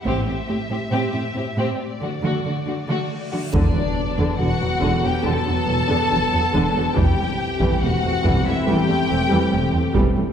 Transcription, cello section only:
\new Staff \with { instrumentName = "Cello section" } { \clef bass \time 4/4 \key b \phrygian \tempo 4 = 70 a,16 a,16 a,16 a,16 a,16 a,16 a,16 a,16 r16 d16 d16 d16 d16 d16 r16 d16 | e,16 e,16 r16 e,16 e,16 e,16 e,16 e,16 e,16 e,16 e,16 e,16 e,16 e,16 e,16 e,16 | e,16 e,16 r16 e,16 e,16 e,16 e,16 e,16 e,16 e,16 e,16 e,16 e,16 e,16 e,16 e,16 | }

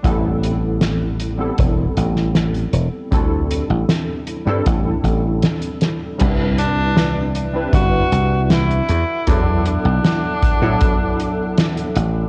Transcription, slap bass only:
\new Staff \with { instrumentName = "Slap bass" } { \clef bass \time 4/4 \key c \lydian \tempo 4 = 78 a,,2 e,,16 r16 a,,4 e,,16 r16 | d,8. a,,16 r8. g,16 a,,16 r16 a,,8 r4 | c,2 g,,16 r16 c,4 e,16 r16 | e,8. b,,16 r8. a,16 r4. a,,16 r16 | }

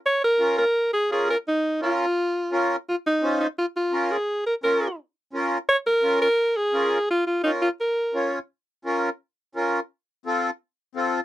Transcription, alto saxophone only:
\new Staff \with { instrumentName = "Alto saxophone" } { \time 4/4 \key bes \minor \tempo 4 = 171 des''8 bes'4 bes'4 aes'8 aes'8 bes'8 | ees'4 f'2~ f'8 r8 | f'8 ees'4 ees'8 f'8 f'4 aes'8~ | aes'8 bes'8 bes'4 r2 |
des''8 bes'4 bes'4 aes'4. | f'8 f'8 ees'8 f'8 bes'4. r8 | r1 | r1 | }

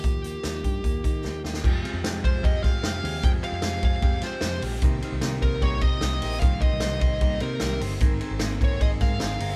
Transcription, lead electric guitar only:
\new Staff \with { instrumentName = "Lead electric guitar" } { \time 4/4 \key f \minor \tempo 4 = 151 g'2.~ g'8 r8 | r4. c''8 ees''8 f''4. | g''8 f''4 f''4 c''4 r8 | r4. bes'8 des''8 ees''4. |
f''8 ees''4 ees''4 bes'4 r8 | r4. des''8 ees''8 f''4. | }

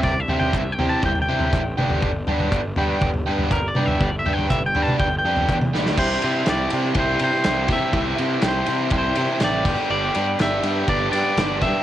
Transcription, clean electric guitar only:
\new Staff \with { instrumentName = "Clean electric guitar" } { \time 4/4 \key c \major \tempo 4 = 122 \tuplet 3/2 { d''8 e''8 g''8 e''8 g''8 a''8 g''8 g''4~ } g''4~ | g''4. r4. \tuplet 3/2 { bes'8 d''8 e''8 } | \tuplet 3/2 { d''8 e''8 g''8 e''8 g''8 a''8 g''8 g''4~ } g''4 | c''4 d''4 c''8 c''4 e''8~ |
e''8 r8 c''4 c''4 d''8. r16 | d''4 e''4 d''8 d''4 e''8 | }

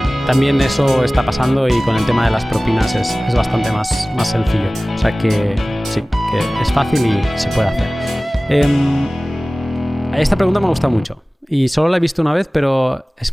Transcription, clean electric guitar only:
\new Staff \with { instrumentName = "Clean electric guitar" } { \time 4/4 \key e \major \tempo 4 = 108 <cis e gis b e'>8. <gis b e'>16 <cis e gis b e'>8 <e gis b e'>8 <cis e gis b e'>16 <gis b e'>16 <e gis b e'>8. r16 <e gis b e'>16 <gis b e'>16 | <b, e b e' fis'>8. <b e' fis'>16 <b, e b e' fis'>8 <e b e' fis'>8 <b, e b e' fis'>16 <b e' fis'>16 <e b e' fis'>8. r16 <a, e a cis' e'>16 <a cis' e'>16 | <a, e a cis' e'>8. <a cis' e'>16 <a, e a cis' e'>8 <e a cis' e'>8 <a, e a cis' e'>16 <a cis' e'>16 <e a cis' e'>8. r16 <e a cis' e'>16 <a cis' e'>16 | <e, b, e gis b fis'>8. <e gis b fis'>16 <e, b, e gis b fis'>8 <e gis b fis'>8 <e, b, e gis b fis'>16 <e gis b fis'>16 <e gis b fis'>8. r16 <e, b, e gis b fis'>8~ |
<e, b, e gis b fis'>1 | }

